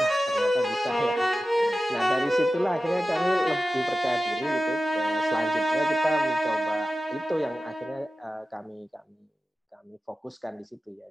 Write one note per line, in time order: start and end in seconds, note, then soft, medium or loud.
0.00 0.11 D#5 loud
0.11 0.37 C#5 medium
0.37 0.64 B4 medium
0.64 0.92 G#4 medium
0.91 1.18 A#3 medium
1.19 1.32 F#4 medium
1.33 1.46 G#4 medium
1.46 1.72 A#4 medium
1.73 2.00 G#4 medium
1.99 2.27 F#4 medium
2.27 2.56 B4 medium
2.56 2.85 A#3 medium
2.85 3.16 G#4 medium
3.16 3.46 F#4 medium
3.46 4.45 F4 medium
4.46 7.80 D#4 medium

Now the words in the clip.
Wah, ternyata bisa ya. Nah, dari situlah akhirnya kami lebih percaya diri gitu. Uh, selanjutnya kita mencoba itu yang akhirnya uh, kami kami kami fokuskan di situ ya.